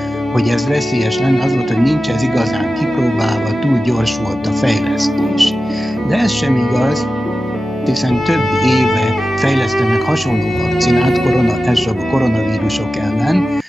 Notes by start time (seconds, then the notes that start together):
Already playing: D2 A2 D4
0.14 A3
0.42 D4
0.67 A3 F#4
0.97 F#3
1.24 A3
1.51 D4
1.77 D2 E4
2.06 D3
2.33 B3
2.60 D4
2.86 B3
3.14 G3
3.41 B3
3.66 D4
3.90 D2 D4
4.17 A2
4.43 A3
4.67 D4
4.94 A3
5.18 F#3
5.44 A3
5.70 D4
5.97 D2 B3
6.23 A2
6.47 A3
6.74 D4
6.99 A3
7.26 F#3
7.53 A3
7.83 D4
8.10 G1 A4
8.38 G2
8.64 B3
8.89 E4
9.17 G4
9.44 E4
9.72 G4
10.00 E4
10.26 A1 F#4
10.55 E2
10.82 B3
11.11 C#4
11.40 B3
11.68 G3
11.97 B3 E4
12.31 C#4
12.60 D2 D4
12.95 A2
13.27 A3